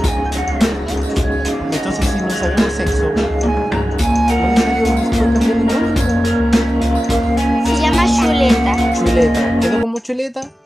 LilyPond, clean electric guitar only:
\new Staff \with { instrumentName = "Clean electric guitar" } { \clef bass \time 7/8 \key bes \minor \tempo 4 = 107 <des, aes, des ges>8 ges8 aes,8 des8 des,8 aes,8 ges8 | des,8 ges8 aes,8 des8 des,8 aes,8 ges8 | bes,8 bes'8 des'8 f'8 bes8 des'8 bes'8 | bes,8 bes'8 des'8 f'8 bes8 des'8 bes'8 |
bes,8 bes'8 des'8 f'8 bes8 des'8 bes'8 | }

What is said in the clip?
Chuleta, chuleta. Entonces, si no sabemos el sexo, no es necesario después cambiarle el nombre, po. Se llama chuleta. Chuleta. ¿Quedó como chuleta?